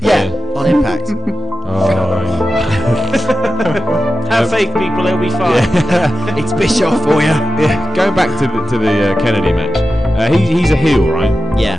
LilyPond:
<<
  \new Staff \with { instrumentName = "Synth pluck" } { \time 4/4 \key a \minor \tempo 4 = 102 a'8 c''8 e''8 c'''8 r8 c'''8 e''8 c''8 | a'8 c''8 e''8 c'''8 r8 c'''8 e''8 c''8 | a'8 d''8 f''8 d'''8 r8 d'''8 f''8 d''8 | a'8 d''8 f''8 d'''8 r8 d'''8 f''8 d''8 |
a'8 c''8 e''8 c'''8 r8 c'''8 e''8 c''8 | }
  \new Staff \with { instrumentName = "Analog polysynth" } { \time 4/4 \key a \minor c''16 r8 c''8. r4. d''16 r16 e''16 r16 | e''8 r16 d''16 r8 c''8 r8 d''8 r8 c''16 r16 | r1 | r1 |
r1 | }
  \new Staff \with { instrumentName = "Clean electric guitar" } { \time 4/4 \key a \minor r1 | r1 | r1 | r1 |
r8 e''4 c''8 g'2 | }
  \new Staff \with { instrumentName = "Grand piano" } { \time 4/4 \key a \minor << { r1 | r1 | r1 | r2. d''4 |
r1 | } \\ { <c' e' a'>1 | <c' e' a'>2~ <c' e' a'>8 <c' e' a'>4. | <a d' f' a'>1 | <a d' f' a'>2.~ <a d' f' a'>8 <a d' f' a'>8 |
<c' e' a'>1 | } >> }
  \new Staff \with { instrumentName = "Analog synth pad" } { \time 4/4 \key a \minor << { <a c' e'>1~ | <a c' e'>1 | <a d' f' a'>1~ | <a d' f' a'>1 |
<e a>1 | } \\ { a,1~ | a,1~ | a,1~ | a,1 |
r1 | } >> }
  \new Staff \with { instrumentName = "FM bass" } { \clef bass \time 4/4 \key a \minor r1 | r1 | r1 | r1 |
a,,16 r16 a,,16 a,,16 a,,16 r16 a,16 r16 a,,16 r16 a,,16 r16 a,,16 r16 g,,16 r16 | }
>>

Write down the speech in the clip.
Yeah, Yeah. on Impact. Oh, Have Um, faith, people. It'll be fine. it's Bischoff for you. yeah. Going back to the to the uh, Kennedy match, uh, he, he's a heel, right? Yeah.